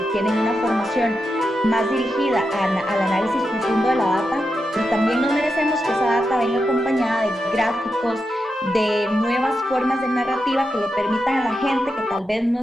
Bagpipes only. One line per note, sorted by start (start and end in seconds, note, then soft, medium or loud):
0.10 0.28 B4 medium
0.28 0.64 A4 medium
0.64 0.80 G4 medium
0.64 0.67 B4 medium
0.80 0.84 B4 medium
0.84 1.39 A4 medium
1.39 1.79 B4 loud
1.79 1.94 D5 medium
1.94 2.10 C5 loud
2.10 2.32 B4 medium
2.10 2.14 D5 medium
2.32 2.49 E5 medium
2.49 2.83 D5 medium
2.83 2.87 E5 medium
2.87 3.06 C5 medium
3.06 3.22 B4 medium
3.22 3.44 B4 medium
3.22 3.26 D5 medium
3.44 3.62 A4 medium
3.62 3.96 G4 medium
3.96 4.14 B4 loud
3.96 4.00 D5 loud
4.14 4.38 D5 medium
4.14 4.18 E5 medium
4.38 4.52 C5 medium
4.52 4.57 E5 medium
4.57 4.74 D5 medium
4.74 5.07 E5 medium
5.07 5.12 G5 medium
5.12 5.31 F5 loud
5.31 5.84 A5 loud
5.84 6.20 G4 loud
5.84 5.87 B5 loud
6.20 6.26 A4 medium
6.26 6.43 B4 loud
6.43 6.58 D5 loud
6.58 6.62 G5 loud
6.62 6.77 E5 loud
6.77 6.81 G5 loud
6.81 7.01 E5 loud
7.01 7.93 D5 loud
7.93 8.06 B4 medium
8.06 8.10 D5 medium
8.10 8.30 A4 medium
8.30 8.45 B4 medium
8.45 8.49 D5 medium
8.49 8.67 C5 medium
8.67 8.89 B4 medium
8.89 9.07 A4 medium
9.07 9.24 D5 medium
9.24 9.45 C5 medium
9.45 9.62 A4 medium
9.62 9.76 G4 medium
9.76 9.80 A4 medium
9.80 10.33 G4 medium
10.33 10.52 B4 medium
10.33 10.36 D5 medium
10.52 10.70 D5 medium
10.52 10.56 E5 medium
10.70 10.93 D5 medium
10.70 10.74 E5 medium
10.93 11.10 B4 medium
11.10 11.32 B4 medium
11.10 11.14 D5 medium
11.32 11.50 A4 medium
11.50 11.67 G4 medium
11.67 11.85 B4 medium
11.67 11.70 D5 medium
11.85 12.07 A4 medium
11.85 11.89 D5 medium
12.07 12.19 G4 medium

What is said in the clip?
y tienen una formación más dirigida al análisis profundo de la data, pero también nos merecemos que esa data venga acompañada de gráficos, de nuevas formas de narrativa que le permitan a la gente que tal vez no